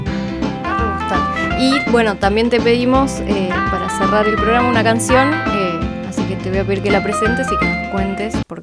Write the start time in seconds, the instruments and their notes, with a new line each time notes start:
0.06 upright bass C2, steel-string acoustic guitar C3 E3 G3 C4 E4 C5, kick, crash
0.28 upright bass C2, steel-string acoustic guitar G3 C4 E4 C5, ride
0.42 upright bass E2, steel-string acoustic guitar C3 E3 G3 C4 E4 C5, snare, ride
0.64 upright bass E2, steel-string acoustic guitar G3 C4 E4 C5, clean electric guitar G4, snare, ride
0.77 upright bass E2, steel-string acoustic guitar G3 C4 E4 C5, kick, ride
1.00 steel-string acoustic guitar G3 C4 E4 C5, clean electric guitar A4, ride
1.14 upright bass E2, steel-string acoustic guitar C3 E3 G3 C4 E4 C5, clean electric guitar D5, kick, snare, ride
1.36 steel-string acoustic guitar G3 C4 E4 C5, clean electric guitar E5, ride
1.50 upright bass F1, steel-string acoustic guitar F3 A3 C4 F4 C5, clean electric guitar F5, kick, ride
1.72 upright bass C2, steel-string acoustic guitar C4 F4 C5, clean electric guitar F5, ride
1.86 upright bass D2, steel-string acoustic guitar F3 A3 C4 F4 C5, snare, ride
2.08 steel-string acoustic guitar C4 F4 C5, ride
2.22 upright bass D2, steel-string acoustic guitar A3 C4 F4 C5, kick, ride
2.44 steel-string acoustic guitar C4 F4 C5, ride
2.58 upright bass B1, steel-string acoustic guitar F3 A3 C4 F4 C5, kick, snare, ride
2.79 steel-string acoustic guitar C4 F4 C5, ride
2.94 upright bass C2, steel-string acoustic guitar C3 E3 G3 C4 E4 C5, kick, ride
3.15 upright bass C2, steel-string acoustic guitar G3 C4 E4 C5, ride
3.30 upright bass E2, steel-string acoustic guitar C3 E3 G3 C4 E4 C5, snare, ride
3.51 upright bass E2, steel-string acoustic guitar G3 C4 E4 C5, clean electric guitar G4, snare, ride
3.65 upright bass E2, steel-string acoustic guitar G3 C4 E4 C5, kick, ride
3.87 steel-string acoustic guitar G3 C4 E4 C5, clean electric guitar A4, ride
4.01 upright bass C2, steel-string acoustic guitar C3 E3 G3 C4 E4 C5, clean electric guitar D5, kick, snare, ride
4.23 steel-string acoustic guitar G3 C4 E4 C5, clean electric guitar E5, ride
4.37 upright bass C2, steel-string acoustic guitar C3 E3 G3 C4 E4 C5, clean electric guitar D#5, kick, ride
4.58 upright bass G2, steel-string acoustic guitar G3 C4 E4 C5, clean electric guitar C5, ride
4.73 upright bass A2, steel-string acoustic guitar C3 E3 G3 C4 E4 C5, snare, ride
4.94 steel-string acoustic guitar G3 C4 E4 C5, ride
5.08 upright bass A2, steel-string acoustic guitar G3 C4 E4 C5, clean electric guitar C5 E5, kick, ride
5.30 steel-string acoustic guitar G3 C4 E4 C5, clean electric guitar E5 G5, ride
5.45 upright bass E2, steel-string acoustic guitar C3 E3 G3 C4 E4 C5, clean electric guitar E5, kick, snare, ride
5.67 steel-string acoustic guitar G3 C4 E4 C5, ride
5.81 upright bass F1, steel-string acoustic guitar F3 A3 C4 F4 C5, kick, ride
6.03 upright bass F1, steel-string acoustic guitar C4 F4 C5, ride
6.17 upright bass A1, steel-string acoustic guitar F3 A3 C4 F4 C5, snare, ride
6.38 upright bass A1, steel-string acoustic guitar C4 F4 C5, snare, ride
6.52 upright bass A1, steel-string acoustic guitar A3 C4 F4 C5, kick, ride
6.74 steel-string acoustic guitar C4 F4 C5, ride
6.88 upright bass F1, steel-string acoustic guitar F3 A3 C4 F4 C5, clean electric guitar F5, kick, snare, ride
7.10 steel-string acoustic guitar C4 F4 C5, clean electric guitar D#5, ride
7.24 upright bass F1, steel-string acoustic guitar F3 A3 C4 F4 C5, clean electric guitar G5, kick, ride
7.46 upright bass C2, steel-string acoustic guitar C4 F4 C5, clean electric guitar D#5, ride
7.61 upright bass D2, steel-string acoustic guitar F3 A3 C4 F4 C5, clean electric guitar F5, snare, ride
7.83 steel-string acoustic guitar C4 F4 C5, ride
7.97 upright bass D2, steel-string acoustic guitar A3 C4 F4 C5, kick, ride
8.19 steel-string acoustic guitar C4 F4 C5, ride
8.33 upright bass A1, steel-string acoustic guitar F3 A3 C4 F4 C5, kick, snare, ride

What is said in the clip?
Me re gusta. Y bueno, también te pedimos eh, para cerrar el programa una canción, eh, así que te voy a pedir que la presentes y que nos cuentes por